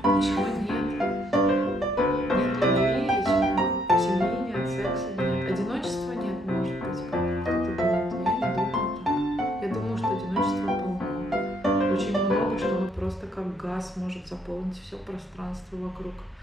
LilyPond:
<<
  \new Staff \with { instrumentName = "Upright piano" } { \time 2/4 \key f \major \tempo 4 = 93 b''8 g''4 f''8 | d''16 c''8 d''16 b'8 c''8 | d''16 e''8 g''16 e''16 g''16 bes''8 | a''8 f''4 d''8 |
c''2~ | c''4 d''8 ees''8 | e''16 f''8 a''16 f''16 a''16 c'''8 | a''8 fis''4 a''8 |
b''8 g''4 f''8 | d''16 c''8 d''16 b'8 c''8 | }
  \new Staff \with { instrumentName = "Upright piano" } { \time 2/4 \key f \major <g, b>8 <g b f'>8 d,8 <g b f'>8 | <g, b>8 <g b f'>8 d,8 <b,, b,>8 | <c e'>8 <bes c' g'>8 g,8 <bes c' g'>8 | <f a'>8 <a c' f'>8 c8 <a c' f'>8 |
c8 <a c' f'>8 f8 <a c' f'>8 | <c e'>8 <d, d>8 <f, f>8 <e, e>8 | <f a'>8 <a c' f'>8 c8 <a c' f'>8 | <d fis'>8 <a c' a'>8 a,8 <a c' a'>8 |
<g, b>8 <g b f'>8 d,8 <g b f'>8 | <g, b>8 <g b f'>8 d,8 <g b f'>8 | }
>>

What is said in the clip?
Ничего нет. Нет любви или чего? Семьи нет, секса нет. Одиночества нет, может быть, кто-то думает. Я не думаю так. Я думаю, что одиночество полно. Очень много, что оно просто как газ может заполнить все пространство вокруг